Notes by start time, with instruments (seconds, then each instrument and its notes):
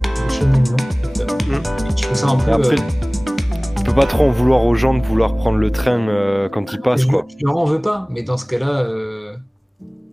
Already playing: sub bass A1, analog synth pad A3 C4 E4 C5 E5
0.04 tine electric piano A3 C4 E4 C5, synth pluck G4, finger snap, high conga, shaker
0.16 open hi-hat
0.29 synth pluck C4, shaker
0.40 tine electric piano G3 B3 D4 B4, analog synth pad G3 B3 D4 B4 D5, kick, high conga, shaker
0.54 synth pluck A3, shaker
0.65 open hi-hat
0.79 tine electric piano G3 B3 D4 B4, synth pluck A3, finger snap, shaker
0.90 kick, shaker
1.03 synth pluck E4, shaker
1.15 sub bass A1, open hi-hat, high conga
1.28 tine electric piano G3 B3 D4 B4, synth pluck D4, shaker
1.40 finger snap, kick, mid tom, high conga, shaker
1.53 synth pluck E3, shaker
1.65 sub bass E1, tine electric piano G3 B3 D4 B4, mid tom, open hi-hat
1.78 sub bass G1, synth pluck A3, shaker
1.89 kick, high conga, shaker
2.03 tine electric piano G3 B3 D4 B4, synth pluck G4, finger snap, shaker
2.14 mid tom, open hi-hat, high conga
2.27 synth pluck B3, shaker
2.39 tine electric piano G3 B3 D4 B4, kick, high conga, shaker
2.52 synth pluck A3, shaker
2.64 open hi-hat
2.77 tine electric piano G3 B3 D4 B4, synth pluck A3, finger snap, mid tom, low conga, shaker
2.89 kick, shaker
3.02 synth pluck E4, kick, shaker
3.13 sub bass A1, open hi-hat, high conga
3.26 tine electric piano G3 B3 D4 B4, synth pluck D4, shaker
3.38 sub bass A1, finger snap, kick, high conga, shaker
3.51 synth pluck E3, shaker
3.63 synth pluck E3, open hi-hat
3.76 synth pluck G3, mid tom, shaker
3.87 sub bass E1, tine electric piano G3 B3 D4 B4, kick, low conga, shaker
4.01 tine electric piano G3 B3 D4 B4, synth pluck E4, finger snap, high conga, shaker
4.12 sub bass A1, analog synth pad A3 C4 E4 C5 E5, tine electric piano A3 C4 E4 C5, synth pluck A3, kick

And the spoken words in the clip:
les shonen longs notamment. Mm. Et je trouve ça un peu. Et après, euh, tu peux pas trop en vouloir aux gens de vouloir prendre le train euh, quand ils passent, je, quoi. je leur en veux pas, mais dans ce cas-là, euh,